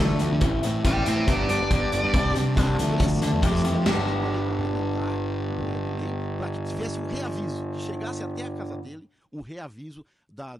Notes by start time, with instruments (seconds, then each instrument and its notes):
0.00 picked electric bass D3, clean electric guitar F3 A3 D4
0.19 picked electric bass D2, closed hi-hat
0.32 picked electric bass D3
0.41 picked electric bass A1, clean electric guitar E3 C4 E4, kick, closed hi-hat
0.63 picked electric bass A2, clean electric guitar C4 E4, closed hi-hat
0.84 picked electric bass A1, clean electric guitar E3 C4 E4, lead electric guitar D5 G5, kick, closed hi-hat
1.06 picked electric bass A2, clean electric guitar C4 E4, lead electric guitar C5 E5, closed hi-hat
1.27 picked electric bass G1, clean electric guitar G3 B3 D4, lead electric guitar A#4 D5, kick, closed hi-hat
1.49 picked electric bass G2, clean electric guitar B3 D4, lead electric guitar D5, closed hi-hat
1.61 picked electric bass G1
1.71 picked electric bass G2, clean electric guitar G3 B3 D4, kick, closed hi-hat
1.92 picked electric bass G1, closed hi-hat
2.04 picked electric bass G2
2.14 picked electric bass C2, clean electric guitar G3 C4 D4, kick, closed hi-hat
2.36 picked electric bass C3, clean electric guitar C4 D4, closed hi-hat
2.57 picked electric bass C2, clean electric guitar G3 C4 D4, kick, closed hi-hat
2.78 picked electric bass D2, clean electric guitar F3 A3 D4, closed hi-hat
3.00 picked electric bass D2, kick, closed hi-hat
3.22 picked electric bass D3, clean electric guitar A3 D4, closed hi-hat
3.33 picked electric bass E2
3.42 picked electric bass F2, clean electric guitar F3 A3 C4 G4, kick, closed hi-hat
3.64 picked electric bass F2, closed hi-hat
3.75 picked electric bass F3
3.85 picked electric bass G1, clean electric guitar B3 D4 G4, snare, splash